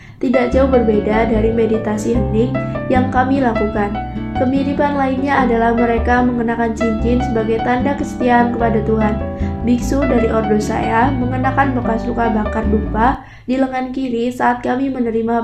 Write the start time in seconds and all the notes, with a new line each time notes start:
0.34 E5
0.52 D2 D3 F#3 C#4 E4
0.73 C#5 F#5
0.93 F#3 C#4 E4
1.13 A1 F#5
1.33 A1 A2 F#3 C#4 E4 B4
1.53 A1
1.74 D5
1.93 A3 D4 E4
2.14 C2 C3 C5
2.54 A3 D4 E4 E5
2.74 G2 D5
2.94 G2 G3 A3 D4 E4
3.15 G2
3.35 C2 A#3 D#4 F4
3.54 A3 D4 E4 E5
3.75 B1 B2
3.95 F#5
4.15 A3 D4 E4
4.35 F#2 F#5
4.56 F#2 F#3 A3 D4 E4
4.76 F#2
4.95 C#5
5.17 B3 F#4 A4
5.35 G1 G3 B4
5.78 B3 F#4 A4 E5
5.97 D2 D5
6.17 D2 D3 B3 F#4 A4
6.38 D2
6.78 A3 D4 E4 E5
6.98 C2 C3
7.20 F#5
7.39 A3 D4 E4
7.58 G2 F#5
7.79 G2 G3 A3 D4 E4
7.99 G2
8.20 D5
8.39 G3 B3 E4
8.59 C#2 C#3 C#5
9.00 G3 B3 E4 E5
9.19 E2 C#5
9.40 E2 C#3 G3 B3 E4
9.60 E2
9.80 A1 G3 B3 C#4
10.01 F#3 C#4 E4 E5
10.10 D5
10.18 D2 E5
10.22 D3
10.44 F#5
10.61 F#3 C#4 E4
10.81 A1 F#5
11.01 A1 A2 F#3 C#4 E4
11.21 A1
11.44 D5
11.63 B3 F#4 A4
11.82 G1 G3 D5
12.23 B3 F#4 A4 F#5
12.43 D2 D5
12.63 D2 D3 F#3 C#4 E4
12.83 A1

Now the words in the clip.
Tidak jauh berbeda dari meditasi hening yang kami lakukan. Kemiripan lainnya adalah mereka mengenakan cincin sebagai tanda kesetiaan kepada Tuhan. Biksu dari ordo saya mengenakan bekas luka bakar dupa di lengan kiri saat kami menerima